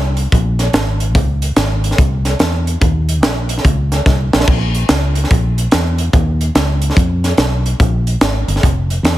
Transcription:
Already playing: fingered electric bass C2
0.17 closed hi-hat
0.32 fingered electric bass A#1, kick, closed hi-hat
0.59 snare, closed hi-hat
0.73 fingered electric bass G#1, snare, closed hi-hat
1.00 closed hi-hat
1.15 fingered electric bass C#2, kick, closed hi-hat
1.42 closed hi-hat
1.56 fingered electric bass G#1, snare, closed hi-hat
1.84 closed hi-hat
1.91 snare
1.98 fingered electric bass C2, kick, closed hi-hat
2.25 snare, closed hi-hat
2.39 fingered electric bass E2, snare, closed hi-hat
2.67 closed hi-hat
2.81 fingered electric bass D#2, kick, closed hi-hat
3.09 closed hi-hat
3.23 fingered electric bass A#1, snare, closed hi-hat
3.49 closed hi-hat
3.58 snare
3.64 fingered electric bass C#2, kick, closed hi-hat
3.92 snare, closed hi-hat
4.06 fingered electric bass C2, kick, snare
4.33 fingered electric bass A#1, snare
4.40 snare
4.47 fingered electric bass A#1, kick, crash
4.74 closed hi-hat
4.89 fingered electric bass C#2, snare, closed hi-hat
5.15 closed hi-hat
5.24 snare
5.31 fingered electric bass A#1, kick, closed hi-hat
5.58 closed hi-hat
5.72 fingered electric bass E2, snare, closed hi-hat
5.98 closed hi-hat
6.13 fingered electric bass D#2, kick, closed hi-hat
6.41 closed hi-hat
6.55 fingered electric bass C#2, snare, closed hi-hat
6.82 closed hi-hat
6.90 snare
6.96 fingered electric bass F2, kick, closed hi-hat
7.24 snare, closed hi-hat
7.37 fingered electric bass B1, snare, closed hi-hat
7.66 closed hi-hat
7.80 fingered electric bass A#1, kick, closed hi-hat
8.07 closed hi-hat
8.21 fingered electric bass G#1, snare, closed hi-hat
8.48 fingered electric bass G1, closed hi-hat
8.56 snare
8.63 fingered electric bass F1, kick, closed hi-hat
8.90 closed hi-hat
9.03 fingered electric bass E2, snare, closed hi-hat

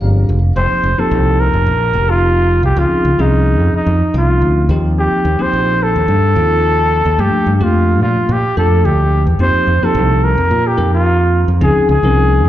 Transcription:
Already playing: tine electric piano F3 G#3 C4 D4 G4
0.00 fingered electric bass G1, tine electric piano F5
0.29 fingered electric bass F1
0.56 fingered electric bass F1, tine electric piano F3 A#3 C4 D#4 G4, muted trumpet C5
0.71 muted fingered electric bass stroke
0.83 fingered electric bass F1
0.98 tine electric piano F3 A#3 C4 D#4 G4, muted trumpet A4, muted fingered electric bass stroke
1.11 fingered electric bass C2
1.40 muted trumpet A#4
1.53 fingered electric bass F1
1.66 fingered electric bass A#1
1.93 fingered electric bass F1, tine electric piano F3 A#3 C4 D#4 G4
2.10 muted trumpet F4
2.63 fingered electric bass C2, muted trumpet G4
2.77 fingered electric bass C#2, tine electric piano F3 C4 C#4 D#4 G#4, muted trumpet F4
2.91 muted fingered electric bass stroke
3.04 fingered electric bass C#2
3.19 fingered electric bass C2, tine electric piano F3 C4 C#4 D#4 G#4, muted trumpet D#4
3.59 fingered electric bass F2
3.74 muted trumpet D#4, muted fingered electric bass stroke
3.86 fingered electric bass F2
4.14 fingered electric bass C2, tine electric piano F3 C4 C#4 D#4 F4, muted trumpet F4
4.42 fingered electric bass D2
4.69 fingered electric bass D#2, tine electric piano F3 A#3 C4 D#4 G4
4.99 muted trumpet G4
5.12 muted fingered electric bass stroke
5.25 fingered electric bass D#2
5.39 tine electric piano F3 A#3 C4 D#4 G4, muted trumpet C5, muted fingered electric bass stroke
5.53 fingered electric bass A#1
5.83 muted trumpet A4
5.96 fingered electric bass D#2
6.08 fingered electric bass G2
6.35 fingered electric bass D#2, tine electric piano F3 A#3 C4 D#4 F4
7.05 fingered electric bass D#2
7.18 fingered electric bass G2, tine electric piano F3 A3 A#3 D4 G4, muted trumpet G4
7.33 muted fingered electric bass stroke
7.46 fingered electric bass G2
7.55 muted trumpet G4
7.60 fingered electric bass F2, tine electric piano F3 A3 A#3 D4 G4, muted trumpet F4
8.01 fingered electric bass A#2, muted trumpet F4
8.17 muted fingered electric bass stroke
8.29 fingered electric bass A#2, muted trumpet G4
8.57 fingered electric bass F2, tine electric piano F3 A3 A#3 D4 A4, muted trumpet A4
8.85 fingered electric bass D2, muted trumpet G4
9.27 fingered electric bass E2
9.39 fingered electric bass F2, tine electric piano F3 A#3 C4 D#4 G4, muted trumpet C5
9.54 muted fingered electric bass stroke
9.67 fingered electric bass F2
9.82 tine electric piano F3 A#3 C4 D#4 G4, muted trumpet A4, muted fingered electric bass stroke
9.95 fingered electric bass C2
10.24 muted trumpet A#4
10.37 fingered electric bass F2
10.51 fingered electric bass A#2
10.67 muted trumpet G4
10.77 fingered electric bass F2, tine electric piano F3 A#3 C4 D#4 A#4
10.94 muted trumpet F4
11.48 fingered electric bass F2
11.61 fingered electric bass C#2, tine electric piano F3 C4 C#4 D#4 G#4, muted trumpet G#4
11.77 muted fingered electric bass stroke
11.89 fingered electric bass C#2, muted trumpet G#4
12.03 fingered electric bass C2, tine electric piano F3 C4 C#4 D#4 A#4
12.45 fingered electric bass F2

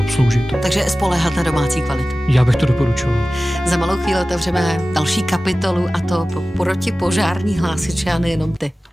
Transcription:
Already playing: fingered electric bass G#1, steel-string acoustic guitar G#2 D#3 G#3 C4, cello G4, felt piano D#5
0.02 steel-string acoustic guitar D#4
0.51 fingered electric bass C#2, steel-string acoustic guitar C#3 F#4, cello F#4, felt piano F#4 C#5
1.02 steel-string acoustic guitar C#4
1.52 fingered electric bass C#2, steel-string acoustic guitar F#4, felt piano B4
2.02 steel-string acoustic guitar F#4
2.52 fingered electric bass C#2, steel-string acoustic guitar C#3 F3 C#4 F4 G#4, cello F4, felt piano C#5
2.56 felt piano F4
3.02 fingered electric bass C#2, steel-string acoustic guitar C#4
3.52 steel-string acoustic guitar F4, felt piano F5
4.04 steel-string acoustic guitar G#4, felt piano G#5
4.52 fingered electric bass F#2, steel-string acoustic guitar F#2 F#4, cello F#4, felt piano F#5
4.56 felt piano A4
4.79 steel-string acoustic guitar A4
5.04 steel-string acoustic guitar A3
5.53 fingered electric bass F#2, cello E4, steel-string acoustic guitar E4
6.03 cello C#4, steel-string acoustic guitar F#4
6.29 steel-string acoustic guitar A4
6.54 fingered electric bass F#2, steel-string acoustic guitar C#3
7.05 fingered electric bass F#2, steel-string acoustic guitar F#3
7.56 fingered electric bass E2, steel-string acoustic guitar A3
7.82 fingered electric bass C#2
8.08 fingered electric bass B1, steel-string acoustic guitar E4
8.33 fingered electric bass A1

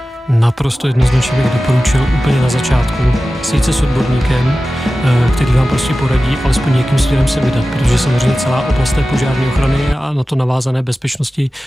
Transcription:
Already playing: tenor saxophone E4
0.68 tonewheel organ B3 C4
0.74 tonewheel organ D4 E4
0.80 tonewheel organ F4 G4
0.85 tonewheel organ A4 B4
0.91 tonewheel organ C5 D5
0.96 tonewheel organ E5 F5
1.01 picked electric bass B1, distorted electric guitar B2 F#3 B3 D#4 F#4, tonewheel organ B3 D#4 F#4, kick, crash
1.06 tenor saxophone B3
1.22 distorted electric guitar B3 D#4 F#4, snare, open hi-hat
1.27 tenor saxophone D#4
1.44 picked electric bass F#2, distorted electric guitar F#3 B3 D#4 F#4, snare, open hi-hat
1.65 distorted electric guitar B2 F#3 B3 D#4 F#4, open hi-hat
1.76 picked electric bass B2
1.86 distorted electric guitar F#3 B3 D#4 F#4, kick, open hi-hat
1.91 tenor saxophone F#4
2.07 picked electric bass B1, distorted electric guitar B2 F#3 B3 D#4 F#4, kick, open hi-hat
2.20 snare
2.29 distorted electric guitar F#3 B3 D#4 F#4, snare, open hi-hat
2.41 picked electric bass E2
2.50 overdriven electric guitar B2 F#3, distorted electric guitar B3 D#4 F#4, open hi-hat
2.54 tenor saxophone F#4
2.70 picked electric bass A1, distorted electric guitar A2 E3 A3 C#4 E4, tonewheel organ B3 C#4 A4, kick, open hi-hat
2.75 tenor saxophone E4
2.93 distorted electric guitar A3 C#4 E4, snare, open hi-hat
3.04 kick
3.13 picked electric bass E2, distorted electric guitar E3 A3 C#4 E4, snare, open hi-hat
3.18 tenor saxophone C#4
3.35 distorted electric guitar A2 E3 A3 C#4 E4, open hi-hat
3.48 picked electric bass A2
3.57 distorted electric guitar E3 A3 C#4 E4, tenor saxophone B3, kick, open hi-hat
3.79 picked electric bass A1, distorted electric guitar A2 E3 A3 C#4 E4, kick, open hi-hat
3.90 snare
4.00 distorted electric guitar E3 A3 C#4 E4, snare, open hi-hat
4.11 picked electric bass B1
4.21 picked electric bass E1, distorted electric guitar E2 B2 E3 G#3 B3 E4, tonewheel organ G#3 E4 F#4, kick, crash
4.42 distorted electric guitar E2 B2 E3 G#3 B3 E4, tenor saxophone E4
4.63 distorted electric guitar E3 G#3 B3 E4, tenor saxophone F#4, open hi-hat
4.84 picked electric bass B1, distorted electric guitar E3 G#3 B3 E4, snare, open hi-hat
5.06 distorted electric guitar E2 B2 E3 G#3 B3 E4, open hi-hat
5.18 picked electric bass E2
5.27 distorted electric guitar E3 G#3 B3 E4, tenor saxophone G#4, kick, open hi-hat
5.49 picked electric bass E1, distorted electric guitar E2 B2 E3 G#3 B3 E4, kick, open hi-hat
5.70 overdriven electric guitar E2 B2, distorted electric guitar E3 G#3 B3 E4, snare, open hi-hat
5.82 picked electric bass B1
5.91 distorted electric guitar E3 G#3 B3 E4, tenor saxophone G#4, open hi-hat
6.12 picked electric bass C#2, distorted electric guitar C#3 E3 G#3 C#4 E4, tonewheel organ C#4, tenor saxophone F#4, kick, open hi-hat
6.34 distorted electric guitar G#3 C#4 E4, open hi-hat
6.46 kick
6.55 picked electric bass G#1, distorted electric guitar E3 G#3 C#4 E4, tenor saxophone E4, snare, open hi-hat
6.77 distorted electric guitar C#3 E3 G#3 C#4 E4, open hi-hat
6.88 picked electric bass C#3
6.98 distorted electric guitar E3 G#3 C#4 E4, tenor saxophone D#4, kick, open hi-hat
7.20 picked electric bass C#2, distorted electric guitar C#3 E3 G#3 C#4 E4, kick, open hi-hat
7.32 snare
7.42 distorted electric guitar E3 G#3 C#4 E4, snare, open hi-hat
7.52 picked electric bass A#1
7.63 overdriven electric guitar C#3, distorted electric guitar G#3 C#4 E4, open hi-hat
7.84 picked electric bass B1, distorted electric guitar B2 F#3 B3 D#4 F#4, tonewheel organ B3 D#4 F#4, tenor saxophone B3, kick, tambourine, crash
7.96 tambourine
8.06 distorted electric guitar B3 D#4 F#4, tenor saxophone D#4, snare, open hi-hat, tambourine
8.26 picked electric bass F#2, distorted electric guitar F#3 B3 D#4 F#4, snare, open hi-hat, tambourine
8.39 tambourine
8.48 distorted electric guitar B2 F#3 B3 D#4 F#4, open hi-hat, tambourine
8.60 picked electric bass B2, tambourine
8.70 distorted electric guitar F#3 B3 D#4 F#4, tenor saxophone F#4, kick, open hi-hat
8.82 tambourine
8.91 picked electric bass B1, distorted electric guitar B2 F#3 B3 D#4 F#4, kick, open hi-hat, tambourine
9.04 tambourine
9.13 distorted electric guitar F#3 B3 D#4 F#4, snare, open hi-hat, tambourine
9.23 picked electric bass B1
9.33 overdriven electric guitar B2 F#3, distorted electric guitar B3 D#4 F#4, tenor saxophone F#4, open hi-hat, tambourine
9.45 tambourine
9.53 picked electric bass A1, distorted electric guitar A2 E3 A3 C#4 E4, tonewheel organ B3 C#4 A4, tenor saxophone E4, kick, open hi-hat, tambourine
9.66 tambourine
9.76 distorted electric guitar A3 C#4 E4, tenor saxophone A4, snare, open hi-hat, tambourine
9.88 kick

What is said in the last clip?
Naprosto jednoznačně bych doporučil úplně na začátku sejít se s odborníkem, eh, který vám prostě poradí alespoň nějakým směrem se vydat, protože mhm. samozřejmě celá oblast té požární ochrany a na to navázané bezpečnosti